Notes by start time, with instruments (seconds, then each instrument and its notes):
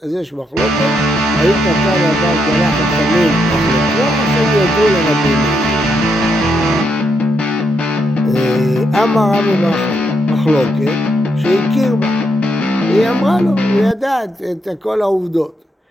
0.58 picked electric bass D2, overdriven electric guitar D3 A3 D4
0.78 picked electric bass A2, overdriven electric guitar D3 A3 D4
0.98 picked electric bass D2, overdriven electric guitar D3 A3 D4
1.17 picked electric bass D2, overdriven electric guitar D3 A3 D4
1.35 picked electric bass D2, overdriven electric guitar D3 A3 D4
1.55 picked electric bass D2, overdriven electric guitar D3 A3 D4
1.74 picked electric bass D2, overdriven electric guitar D3 A3 D4
1.93 overdriven electric guitar D3 A3 D4, picked electric bass D3
2.14 picked electric bass D2, overdriven electric guitar D3 A3 D4
2.33 overdriven electric guitar D3 A3 D4
2.52 picked electric bass D2, overdriven electric guitar D3 A3 D4
2.72 picked electric bass B1, overdriven electric guitar D3 A3 D4
2.91 picked electric bass D2, overdriven electric guitar D3 A3 D4
3.10 picked electric bass D2, overdriven electric guitar D3 A3 D4
3.29 picked electric bass A1, overdriven electric guitar A2 E3 A3
3.50 picked electric bass G1, overdriven electric guitar A2 E3 A3
3.68 picked electric bass D2, overdriven electric guitar D3 A3 D4
3.88 picked electric bass A2, overdriven electric guitar D3 A3 D4
4.07 picked electric bass D2, overdriven electric guitar D3 A3 D4
4.26 picked electric bass D2, overdriven electric guitar D3 A3 D4
4.46 picked electric bass D2, overdriven electric guitar D3 A3 D4
4.66 picked electric bass D2, overdriven electric guitar D3 A3 D4
4.85 picked electric bass D2, overdriven electric guitar D3 A3 D4
5.04 overdriven electric guitar D3 A3 D4, picked electric bass D3
5.24 picked electric bass D2, overdriven electric guitar D3 A3 D4
5.44 overdriven electric guitar D3 A3 D4
5.64 picked electric bass D2, overdriven electric guitar D3 A3 D4
5.83 picked electric bass B1, overdriven electric guitar D3 A3 D4
6.02 picked electric bass A1, overdriven electric guitar A2 E3 A3
6.22 picked electric bass A1, overdriven electric guitar A2 E3 A3
6.41 picked electric bass E1, overdriven electric guitar E2 B2 E3
6.60 picked electric bass D2, overdriven electric guitar E2 B2 E3
6.81 overdriven electric guitar D3 A3 D4
7.00 overdriven electric guitar D3 A3
7.20 overdriven electric guitar D3 A3
7.39 overdriven electric guitar D3 A3 D4
7.59 overdriven electric guitar D3 A3
7.79 overdriven electric guitar D3 A3 D4
7.98 overdriven electric guitar D3 A3
8.16 overdriven electric guitar D3 A3
8.35 overdriven electric guitar D3 A3 D4
8.55 overdriven electric guitar D3 A3
8.76 overdriven electric guitar D3 A3
8.94 overdriven electric guitar D3 A3 D4
9.14 overdriven electric guitar D3 A3
9.33 overdriven electric guitar D3 A3 D4
9.51 overdriven electric guitar G2 D3 G3
9.72 overdriven electric guitar B2 F#3 B3
9.90 overdriven electric guitar D3 A3 D4
10.09 overdriven electric guitar D3 A3
10.28 overdriven electric guitar D3 A3
10.47 overdriven electric guitar D3 A3 D4
10.66 overdriven electric guitar D3 A3
10.87 overdriven electric guitar D3 A3 D4
11.06 overdriven electric guitar D3 A3
11.25 overdriven electric guitar D3 A3
11.44 overdriven electric guitar D3 A3 D4
11.64 overdriven electric guitar D3 A3
11.83 overdriven electric guitar D3 A3
12.02 overdriven electric guitar D3 A3 D4
12.21 overdriven electric guitar D3 A3
12.42 overdriven electric guitar D3 A3 D4
12.61 overdriven electric guitar C3 G3 C4
12.81 overdriven electric guitar A2 E3 A3
13.01 overdriven electric guitar C3 G3 C4
13.20 overdriven electric guitar C3 G3
13.39 overdriven electric guitar C3 G3
13.57 overdriven electric guitar C3 G3 C4
13.78 overdriven electric guitar C3 G3